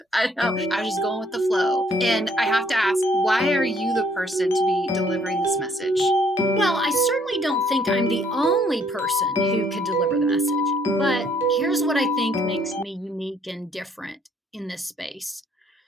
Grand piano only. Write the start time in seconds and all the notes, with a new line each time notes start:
0.42 F#3
1.90 F#3
3.40 F#3
4.89 F#3
6.39 G3
7.87 G3
9.36 G3
10.86 G3
12.34 F#3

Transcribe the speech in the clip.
I know. I was just going with the flow. And I have to ask, why are you the person to be delivering this message? Well, I certainly don't think I'm the only person who could deliver the message. But here's what I think makes me unique and different in this space.